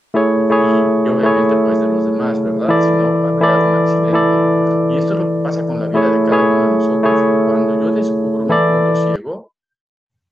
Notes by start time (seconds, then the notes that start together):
0.14 A3 E4 G#4 C#5
0.50 A3 E4 G#4 C#5
1.23 A3 E4 G#4 C#5
2.68 E3 E4 A4 D5
3.41 E3 E4 A4 D5
4.13 E3 E4 A4 D5
5.94 A3 E4 G#4 C#5
6.31 A3 E4 G#4 C#5
7.03 A3 E4 G#4 C#5
8.49 E3 E4 A4 D5